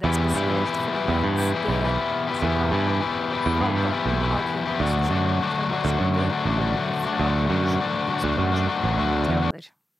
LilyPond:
<<
  \new Staff \with { instrumentName = "Overdriven electric guitar" } { \time 4/4 \key e \minor \tempo 4 = 101 <e b e' g'>8 <e b e' g'>16 <b e' g'>16 <e b e' g'>8 <e b e' g'>16 <b e' g'>8 <b e' g'>16 <e b e' g'>16 <b e' g'>16 <e b e' g'>16 <b e' g'>8 <b e' g'>16 | <e b e' g'>8 <e b e' g'>16 <b e' g'>16 <e b e' g'>8 <e b e' g'>16 <b e' g'>8 <b e' g'>16 <e b e' g'>16 <b e' g'>16 <e b e' g'>16 <b e' g'>8 <b e' g'>16 | <d fis a d' fis'>8 <fis a d' fis'>16 <a d' fis'>16 <d fis a d' fis'>8 <fis a d' fis'>16 <a d' fis'>8 <a d' fis'>16 <fis a d' fis'>16 <a d' fis'>16 <d fis a d' fis'>16 <a d' fis'>8 <a d' fis'>16 | <d fis a d' fis'>8 <fis a d' fis'>16 <a d' fis'>16 <d fis a d' fis'>8 <fis a d' fis'>16 <a d' fis'>8 <a d' fis'>16 <fis a d' fis'>16 <a d' fis'>16 <d fis a d' fis'>16 <a d' fis'>8 <a d' fis'>16 | }
  \new Staff \with { instrumentName = "Picked electric bass" } { \clef bass \time 4/4 \key e \minor e,8 g,8 r8. e,16 g,8 r16 b,,8 r8. | e,8 g,8 r8. e,16 g,8 r16 b,,8 r8. | d,8 fis,8 r8. d,16 fis,8 r16 a,,8 r8. | d,8 fis,8 r8. d,16 fis,8 r16 a,,16 d,8 e,8 | }
>>